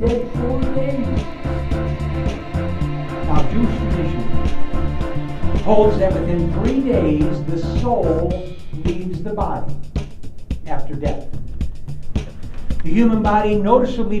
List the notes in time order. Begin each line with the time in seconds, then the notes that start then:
Already playing: D3 C4 E4 F4
0.07 kick, snare, muted conga
0.21 muted clean electric guitar stroke, muted conga
0.34 D2 F3 C4 E4, closed hi-hat, high conga, low conga
0.49 muted clean electric guitar stroke, closed hi-hat
0.62 F3 C4 E4, muted fingered electric bass stroke, kick, closed hi-hat, muted conga
0.76 D3, muted clean electric guitar stroke, closed hi-hat, muted conga
0.89 muted clean electric guitar stroke, closed hi-hat, high conga
1.04 F2 F3 C4 E4, closed hi-hat
1.17 kick, snare, high conga
1.31 muted clean electric guitar stroke, muted conga
1.43 C#2 F3 C4 E4, open hi-hat, low conga
1.58 muted clean electric guitar stroke, closed hi-hat
1.71 D2 F3 C4 E4, kick, closed hi-hat, muted conga, low conga
1.86 muted clean electric guitar stroke, snare, closed hi-hat, muted conga, high conga
1.99 D2, muted clean electric guitar stroke, closed hi-hat
2.12 F3 C4 E4, closed hi-hat, high conga
2.26 kick, snare
2.41 muted clean electric guitar stroke, muted conga
2.53 F2 F3 C4 E4, closed hi-hat, high conga, low conga
2.68 muted clean electric guitar stroke, closed hi-hat
2.81 D3, kick, closed hi-hat, muted conga
2.96 muted clean electric guitar stroke
3.08 F3 C4 E4, closed hi-hat, high conga
3.23 D2, muted clean electric guitar stroke, closed hi-hat
3.35 muted clean electric guitar stroke, kick, snare, high conga
3.50 D2, muted clean electric guitar stroke, muted conga
3.62 C2 F3 C4 E4, open hi-hat, low conga
3.77 C#2 F3 C4 E4, closed hi-hat
3.90 D2 F3 C4 D4 E4, kick, closed hi-hat, low conga
4.05 muted clean electric guitar stroke, closed hi-hat, muted conga, high conga
4.18 muted clean electric guitar stroke, closed hi-hat
4.32 D2 F3 C4 E4, closed hi-hat, high conga
4.45 kick, snare, muted conga
4.60 muted clean electric guitar stroke, muted conga
4.72 D2 F3 C4 E4, closed hi-hat, high conga, low conga
4.87 muted clean electric guitar stroke, closed hi-hat
5.00 F3 C4 E4, muted fingered electric bass stroke, kick, closed hi-hat
5.14 D3, muted clean electric guitar stroke, closed hi-hat, muted conga
5.27 muted clean electric guitar stroke, closed hi-hat, high conga
5.42 F2 F3 C4 E4, closed hi-hat
5.54 muted clean electric guitar stroke, kick, snare, muted conga, high conga
5.70 muted clean electric guitar stroke
5.82 C#2 F3 C4 E4, open hi-hat, low conga
5.97 muted clean electric guitar stroke, closed hi-hat
6.10 D2 F3 C4 E4, kick, closed hi-hat, low conga
6.25 muted clean electric guitar stroke, muted conga, high conga
6.37 D2, muted clean electric guitar stroke, closed hi-hat
6.52 F3 C4 E4, closed hi-hat, high conga
6.65 kick, snare, muted conga
6.80 muted clean electric guitar stroke, closed hi-hat, muted conga
6.92 F2 F3 C4 E4, closed hi-hat, high conga, low conga
7.07 muted clean electric guitar stroke, closed hi-hat
7.20 D3 F3 C4 E4, kick, closed hi-hat, muted conga
7.35 muted clean electric guitar stroke, muted conga
7.48 muted clean electric guitar stroke, closed hi-hat, high conga
7.62 D2 F3 C4 E4, closed hi-hat
7.76 A1, kick, snare, high conga
7.90 muted clean electric guitar stroke, closed hi-hat
8.02 C2 F3 C4 E4, open hi-hat, low conga
8.18 C#2, muted clean electric guitar stroke, closed hi-hat
8.30 kick, crash, muted conga, low conga
8.45 closed hi-hat, high conga
8.59 closed hi-hat
8.73 closed hi-hat, high conga
8.85 kick, snare
9.00 closed hi-hat, muted conga
9.13 closed hi-hat, high conga, low conga
9.28 closed hi-hat
9.41 kick, closed hi-hat
9.55 closed hi-hat
9.68 closed hi-hat, high conga
9.83 closed hi-hat
9.96 kick, snare, muted conga, high conga
10.10 closed hi-hat, muted conga
10.23 closed hi-hat, low conga
10.38 closed hi-hat
10.50 kick, closed hi-hat, muted conga, low conga
10.65 snare, closed hi-hat, high conga
10.79 closed hi-hat
10.93 closed hi-hat, high conga
11.05 kick, snare, muted conga
11.20 closed hi-hat
11.33 closed hi-hat, high conga, low conga
11.48 closed hi-hat
11.61 kick, closed hi-hat, muted conga
11.75 closed hi-hat, muted conga
11.88 closed hi-hat, high conga
12.02 closed hi-hat
12.16 kick, snare, muted conga, high conga
12.29 closed hi-hat, muted conga
12.43 closed hi-hat, low conga
12.58 closed hi-hat
12.70 kick, closed hi-hat, muted conga, low conga
12.85 closed hi-hat, high conga
12.98 closed hi-hat
13.13 closed hi-hat, high conga
13.25 kick, snare, muted conga
13.39 closed hi-hat, muted conga
13.52 closed hi-hat, high conga, low conga
13.67 closed hi-hat